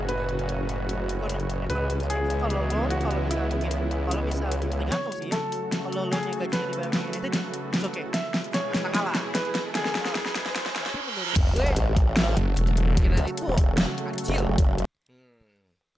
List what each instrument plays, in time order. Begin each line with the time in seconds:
Already playing: wobble bass F#1, supersaw synth A2 C#3 F#3 C#4 F#4
0.09 grand piano B4, closed hi-hat
0.29 closed hi-hat
0.39 closed hi-hat
0.49 closed hi-hat
0.69 closed hi-hat
0.89 closed hi-hat
1.09 closed hi-hat
1.29 closed hi-hat
1.40 closed hi-hat
1.50 closed hi-hat
1.70 wobble bass C#2, supersaw synth E3 G#3 B3 E4, grand piano B4, closed hi-hat
1.90 closed hi-hat
2.00 closed hi-hat
2.10 grand piano G#4, closed hi-hat
2.30 closed hi-hat
2.50 closed hi-hat
2.70 closed hi-hat
2.90 grand piano F#4, closed hi-hat
3.01 closed hi-hat
3.11 closed hi-hat
3.31 grand piano E4, closed hi-hat
3.51 closed hi-hat
3.61 closed hi-hat
3.71 closed hi-hat
3.91 closed hi-hat
4.11 closed hi-hat
4.31 closed hi-hat
4.51 closed hi-hat
4.62 closed hi-hat
4.72 closed hi-hat
4.92 supersaw synth C#3 F#3 A3 F#4 A4, grand piano C#5, snare, closed hi-hat, riser
5.12 closed hi-hat
5.22 closed hi-hat
5.32 grand piano A4, snare, closed hi-hat
5.52 open hi-hat
5.72 snare, closed hi-hat
5.92 closed hi-hat
6.12 grand piano G#4, snare, closed hi-hat
6.23 closed hi-hat
6.33 closed hi-hat
6.53 grand piano B4, snare, closed hi-hat
6.73 closed hi-hat
6.83 closed hi-hat
6.93 snare, closed hi-hat
7.13 open hi-hat
7.33 snare, closed hi-hat
7.54 closed hi-hat
7.74 snare, closed hi-hat
7.84 closed hi-hat
7.94 closed hi-hat
8.14 supersaw synth B2 E3 G#3 E4 G#4, grand piano E5, snare, closed hi-hat
8.34 snare, closed hi-hat
8.44 closed hi-hat
8.54 grand piano C#5, snare, closed hi-hat
8.74 snare, open hi-hat
8.94 snare, closed hi-hat
9.15 snare, closed hi-hat
9.35 grand piano B4, snare, closed hi-hat
9.45 closed hi-hat
9.55 snare, closed hi-hat
9.75 grand piano G#4, snare, closed hi-hat
9.85 snare
9.95 snare, closed hi-hat
10.05 snare, closed hi-hat
10.15 snare, closed hi-hat
10.26 snare
10.35 snare, open hi-hat
10.46 snare
10.55 snare, closed hi-hat, reverse cymbal
10.66 snare
10.76 snare, closed hi-hat
10.86 snare
11.36 wobble bass F#1, supersaw synth C#3 F#3 A3 F#4 A4, kick, closed hi-hat, crash, sub drop
11.56 wobble bass F#1, closed hi-hat
11.66 closed hi-hat
11.76 wobble bass A1, closed hi-hat
11.96 kick, open hi-hat
12.17 snare, closed hi-hat
12.37 detuned saw bass F#1, closed hi-hat
12.57 detuned saw bass E1, closed hi-hat
12.67 closed hi-hat
12.77 closed hi-hat
12.97 kick, closed hi-hat
13.17 wobble bass C#2, closed hi-hat
13.28 closed hi-hat
13.37 closed hi-hat
13.48 wobble bass E1
13.58 kick, open hi-hat
13.78 snare, closed hi-hat
13.98 closed hi-hat
14.18 closed hi-hat
14.28 wobble bass F#1, closed hi-hat
14.38 closed hi-hat
14.48 wobble bass F#1
14.58 wobble bass F#1, kick, closed hi-hat
14.78 wobble bass F#1, closed hi-hat